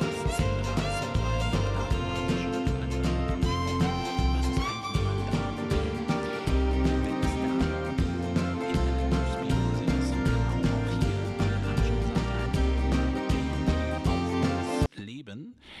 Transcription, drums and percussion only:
0.01 snare loud
0.01 closed hi-hat medium
0.26 kick medium
0.39 kick loud
0.39 closed hi-hat medium
0.64 closed hi-hat medium
0.77 snare loud
0.77 closed hi-hat medium
1.02 closed hi-hat medium
1.15 kick loud
1.15 closed hi-hat medium
1.40 closed hi-hat medium
1.53 snare loud
1.53 closed hi-hat medium
1.91 kick loud
1.91 closed hi-hat medium
2.16 closed hi-hat medium
2.29 snare loud
2.29 closed hi-hat medium
2.53 closed hi-hat medium
2.67 kick loud
2.67 closed hi-hat medium
2.91 closed hi-hat medium
3.04 snare loud
3.04 closed hi-hat medium
3.29 kick medium
3.43 kick loud
3.43 closed hi-hat medium
3.67 closed hi-hat medium
3.81 snare loud
3.81 closed hi-hat medium
4.05 closed hi-hat medium
4.19 kick loud
4.19 closed hi-hat medium
4.43 closed hi-hat medium
4.57 kick loud
4.57 crash medium
4.95 kick loud
4.95 open hi-hat medium
5.33 snare loud
5.33 open hi-hat medium
5.71 kick loud
5.71 open hi-hat medium
6.09 snare loud
6.09 open hi-hat medium
6.47 kick loud
6.47 open hi-hat medium
6.85 snare loud
6.85 open hi-hat medium
7.23 kick loud
7.23 open hi-hat medium
7.61 snare loud
7.61 open hi-hat medium
7.98 kick loud
7.98 open hi-hat medium
8.36 snare loud
8.36 open hi-hat soft
8.74 kick loud
8.74 open hi-hat medium
9.12 snare loud
9.12 open hi-hat medium
9.50 kick loud
9.50 open hi-hat medium
9.88 snare loud
9.88 open hi-hat medium
10.26 kick loud
10.26 open hi-hat medium
10.64 snare loud
10.64 open hi-hat medium
11.02 kick loud
11.02 open hi-hat medium
11.40 snare loud
11.40 open hi-hat medium
11.78 kick loud
11.78 open hi-hat soft
12.16 snare loud
12.16 open hi-hat medium
12.54 kick loud
12.54 open hi-hat medium
12.92 snare loud
12.92 open hi-hat medium
13.30 kick loud
13.30 open hi-hat medium
13.68 snare loud
13.68 open hi-hat medium
14.05 kick loud
14.05 open hi-hat medium
14.43 snare loud
14.43 open hi-hat medium
14.81 kick loud
14.81 open hi-hat medium

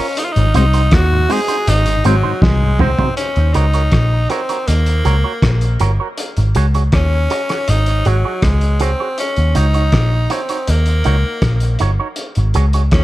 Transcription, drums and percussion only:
0.17 closed hi-hat loud
0.36 closed hi-hat soft
0.54 closed hi-hat medium
0.74 closed hi-hat soft
0.91 kick loud
0.91 cross-stick loud
0.91 closed hi-hat medium
1.30 open hi-hat medium
1.48 closed hi-hat medium
1.67 closed hi-hat loud
1.86 closed hi-hat medium
2.04 closed hi-hat medium
2.42 kick loud
2.42 snare medium
2.79 mid tom loud
2.99 floor tom loud
3.17 closed hi-hat loud
3.36 closed hi-hat soft
3.54 closed hi-hat medium
3.73 closed hi-hat soft
3.92 kick loud
3.92 cross-stick loud
3.92 closed hi-hat medium
4.30 closed hi-hat medium
4.49 closed hi-hat medium
4.68 closed hi-hat medium
4.86 closed hi-hat soft
5.05 closed hi-hat medium
5.42 kick loud
5.42 cross-stick loud
5.42 closed hi-hat medium
5.61 closed hi-hat soft
5.80 closed hi-hat medium
6.18 closed hi-hat loud
6.37 closed hi-hat soft
6.55 closed hi-hat medium
6.74 closed hi-hat soft
6.92 kick loud
6.92 cross-stick loud
6.92 closed hi-hat medium
7.30 closed hi-hat medium
7.49 cross-stick medium
7.49 closed hi-hat medium
7.68 closed hi-hat medium
7.86 closed hi-hat soft
8.05 closed hi-hat medium
8.42 kick loud
8.42 cross-stick loud
8.42 closed hi-hat medium
8.61 closed hi-hat soft
8.80 closed hi-hat medium
9.18 closed hi-hat medium
9.36 closed hi-hat soft
9.55 closed hi-hat medium
9.74 closed hi-hat soft
9.92 kick loud
9.92 cross-stick loud
9.92 closed hi-hat medium
10.30 closed hi-hat medium
10.49 closed hi-hat medium
10.67 closed hi-hat loud
10.86 closed hi-hat soft
11.04 closed hi-hat soft
11.42 kick loud
11.42 cross-stick loud
11.42 closed hi-hat medium
11.60 closed hi-hat medium
11.79 closed hi-hat medium
12.16 closed hi-hat medium
12.35 closed hi-hat soft
12.54 closed hi-hat medium
12.73 closed hi-hat soft
12.91 kick loud
12.91 cross-stick loud
12.91 closed hi-hat medium

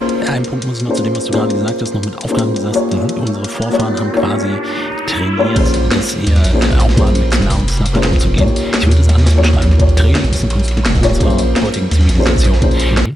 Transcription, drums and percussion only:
0.09 closed hi-hat medium
0.27 closed hi-hat medium
0.44 closed hi-hat medium
0.62 closed hi-hat medium
0.80 closed hi-hat medium
0.97 closed hi-hat loud
1.15 closed hi-hat medium
1.33 closed hi-hat medium
1.50 closed hi-hat medium
1.68 closed hi-hat medium
1.86 closed hi-hat medium
2.03 closed hi-hat medium
2.21 closed hi-hat medium
2.39 closed hi-hat medium
2.56 closed hi-hat medium
2.74 closed hi-hat medium
2.91 closed hi-hat medium
3.09 closed hi-hat medium
3.27 closed hi-hat medium
3.44 closed hi-hat medium
3.62 closed hi-hat medium
3.80 closed hi-hat medium
3.97 closed hi-hat medium
5.56 kick loud
5.56 closed hi-hat loud
5.56 crash loud
5.56 ride medium
5.65 tambourine soft
5.74 closed hi-hat medium
5.74 ride medium
5.74 tambourine medium
5.91 snare loud
5.91 closed hi-hat loud
5.91 ride medium
6.01 snare soft
6.01 tambourine soft
6.09 closed hi-hat medium
6.09 ride medium
6.09 tambourine medium
6.27 snare soft
6.27 closed hi-hat loud
6.27 ride medium
6.36 snare soft
6.36 closed hi-hat soft
6.44 snare soft
6.44 closed hi-hat medium
6.44 ride medium
6.44 tambourine medium
6.62 snare loud
6.62 closed hi-hat loud
6.62 ride medium
6.71 kick loud
6.71 ride soft
6.71 tambourine soft
6.80 snare soft
6.80 closed hi-hat medium
6.80 ride medium
6.80 tambourine medium
6.89 snare medium
6.89 snare soft
6.97 kick loud
6.97 closed hi-hat medium
6.97 ride medium
7.07 closed hi-hat soft
7.07 tambourine soft
7.15 closed hi-hat medium
7.15 ride medium
7.15 tambourine medium
7.32 snare loud
7.32 closed hi-hat medium
7.32 ride medium
7.42 snare soft
7.42 tambourine soft
7.50 kick medium
7.50 snare soft
7.50 open hi-hat medium
7.50 ride medium
7.50 tambourine medium
7.60 closed hi-hat soft
7.68 closed hi-hat medium
7.68 ride medium
7.77 closed hi-hat soft
7.86 closed hi-hat medium
7.86 ride medium
7.86 tambourine medium
7.95 snare medium
7.95 closed hi-hat soft
7.95 ride soft
8.03 snare loud
8.03 closed hi-hat medium
8.03 ride medium
8.12 kick loud
8.12 snare medium
8.12 tambourine soft
8.21 snare soft
8.21 closed hi-hat medium
8.21 ride medium
8.21 tambourine medium
8.38 kick loud
8.38 closed hi-hat medium
8.38 ride medium
8.48 tambourine soft
8.56 closed hi-hat medium
8.56 ride medium
8.56 tambourine medium
8.74 snare loud
8.74 closed hi-hat medium
8.74 ride medium
8.83 snare soft
8.83 tambourine soft
8.91 closed hi-hat medium
8.91 ride medium
8.91 tambourine medium
9.09 snare soft
9.09 closed hi-hat medium
9.09 ride medium
9.18 snare soft
9.18 closed hi-hat soft
9.26 snare loud
9.26 closed hi-hat medium
9.26 ride medium
9.26 tambourine medium
9.44 snare loud
9.44 closed hi-hat medium
9.44 ride medium
9.53 kick loud
9.53 ride soft
9.53 tambourine soft
9.62 snare soft
9.62 closed hi-hat medium
9.62 ride medium
9.62 tambourine medium
9.71 snare soft
9.79 kick loud
9.79 closed hi-hat medium
9.79 ride medium
9.89 closed hi-hat soft
9.89 tambourine soft
9.97 closed hi-hat medium
9.97 ride medium
9.97 tambourine medium
10.15 snare loud
10.15 closed hi-hat medium
10.15 ride medium
10.24 snare soft
10.24 tambourine soft
10.33 kick medium
10.33 snare soft
10.33 open hi-hat medium
10.33 ride medium
10.33 tambourine medium
10.42 closed hi-hat soft
10.50 closed hi-hat medium
10.50 ride medium
10.60 closed hi-hat soft
10.68 closed hi-hat medium
10.68 ride medium
10.68 tambourine medium
10.77 snare soft
10.77 closed hi-hat soft
10.77 ride soft
10.85 snare loud
10.85 closed hi-hat medium
10.85 ride medium
10.94 kick loud
10.94 snare medium
10.94 tambourine soft
11.03 snare loud
11.03 closed hi-hat medium
11.03 ride medium
11.03 tambourine medium
11.20 kick loud
11.20 closed hi-hat medium
11.20 ride medium
11.30 tambourine soft
11.38 closed hi-hat medium
11.38 ride medium
11.38 tambourine medium
11.56 snare loud
11.56 closed hi-hat medium
11.56 ride medium
11.65 snare soft
11.65 tambourine soft
11.74 closed hi-hat medium
11.74 ride medium
11.74 tambourine medium
11.91 snare soft
11.91 closed hi-hat medium
11.91 ride medium
12.01 snare soft
12.01 closed hi-hat soft
12.09 snare soft
12.09 closed hi-hat medium
12.09 ride medium
12.09 tambourine medium
12.26 snare loud
12.26 closed hi-hat medium
12.26 ride medium
12.36 kick loud
12.36 ride soft
12.36 tambourine soft
12.44 snare soft
12.44 closed hi-hat medium
12.44 ride medium
12.44 tambourine medium
12.53 snare medium
12.53 snare soft
12.62 kick loud
12.62 closed hi-hat medium
12.62 ride medium
12.71 closed hi-hat soft
12.71 tambourine soft
12.80 closed hi-hat medium
12.80 ride medium
12.80 tambourine medium
12.97 snare loud
12.97 closed hi-hat medium
12.97 ride medium

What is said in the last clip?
Ein Punkt muss ich noch zu dem, was du gerade gesagt hast, noch mit aufgreifen. Du sagst, mhm. unsere Vorfahren haben quasi trainiert, dass ihr auch mal mit Nahrungsknappheit umzugehen. Ich würde es anders beschreiben. Training ist ein Konstrukt unserer heutigen Zivilisation. Mhm.